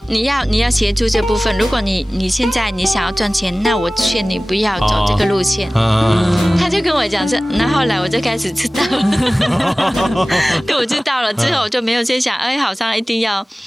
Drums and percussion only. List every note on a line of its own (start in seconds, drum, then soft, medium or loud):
0.41 brush sweep soft
1.60 brush sweep soft
1.60 snare soft
1.60 hi-hat pedal medium
2.79 brush sweep soft
3.99 brush sweep soft
3.99 snare soft
3.99 hi-hat pedal medium
5.18 brush sweep soft
5.18 snare soft
6.37 brush sweep soft
6.37 snare soft
6.37 hi-hat pedal medium
7.55 brush sweep soft
8.74 brush sweep soft
8.74 snare soft
8.74 hi-hat pedal soft
9.93 brush sweep soft
9.93 snare soft